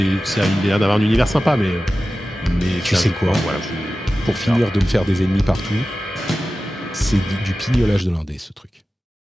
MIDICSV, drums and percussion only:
0, 0, Header, 1, 2, 480
1, 0, Start_track
1, 0, Tempo, 732601
1, 1232, Time_signature, 4, 2, 24, 8
1, 5247, End_track
2, 0, Start_track
2, 0, Title_t, "Drums"
2, 183, Note_on_c, 9, 38, 30
2, 249, Note_off_c, 9, 38, 0
2, 273, Note_on_c, 9, 49, 71
2, 283, Note_on_c, 9, 38, 127
2, 338, Note_off_c, 9, 49, 0
2, 348, Note_off_c, 9, 38, 0
2, 752, Note_on_c, 9, 36, 82
2, 756, Note_on_c, 9, 49, 64
2, 818, Note_off_c, 9, 36, 0
2, 821, Note_off_c, 9, 49, 0
2, 1228, Note_on_c, 9, 49, 68
2, 1230, Note_on_c, 9, 36, 112
2, 1294, Note_off_c, 9, 49, 0
2, 1296, Note_off_c, 9, 36, 0
2, 1614, Note_on_c, 9, 36, 90
2, 1679, Note_off_c, 9, 36, 0
2, 1709, Note_on_c, 9, 49, 73
2, 1775, Note_off_c, 9, 49, 0
2, 2187, Note_on_c, 9, 49, 79
2, 2197, Note_on_c, 9, 38, 125
2, 2253, Note_off_c, 9, 49, 0
2, 2262, Note_off_c, 9, 38, 0
2, 2670, Note_on_c, 9, 36, 80
2, 2670, Note_on_c, 9, 49, 65
2, 2735, Note_off_c, 9, 36, 0
2, 2735, Note_off_c, 9, 49, 0
2, 3151, Note_on_c, 9, 36, 106
2, 3153, Note_on_c, 9, 49, 63
2, 3217, Note_off_c, 9, 36, 0
2, 3219, Note_off_c, 9, 49, 0
2, 3536, Note_on_c, 9, 36, 87
2, 3601, Note_off_c, 9, 36, 0
2, 3635, Note_on_c, 9, 49, 69
2, 3701, Note_off_c, 9, 49, 0
2, 4030, Note_on_c, 9, 38, 31
2, 4096, Note_off_c, 9, 38, 0
2, 4114, Note_on_c, 9, 49, 73
2, 4124, Note_on_c, 9, 38, 124
2, 4180, Note_off_c, 9, 49, 0
2, 4189, Note_off_c, 9, 38, 0
2, 4593, Note_on_c, 9, 36, 76
2, 4596, Note_on_c, 9, 49, 64
2, 4658, Note_off_c, 9, 36, 0
2, 4661, Note_off_c, 9, 49, 0
2, 5069, Note_on_c, 9, 49, 64
2, 5072, Note_on_c, 9, 36, 104
2, 5134, Note_off_c, 9, 49, 0
2, 5137, Note_off_c, 9, 36, 0
2, 5247, End_track
0, 0, End_of_file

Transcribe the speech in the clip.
ça, a l'air d'avoir un univers sympa, mais mais tu sais quoi voilà, je... Pour finir de me faire des ennemis partout, c'est du pignolage de l'indé, ce truc.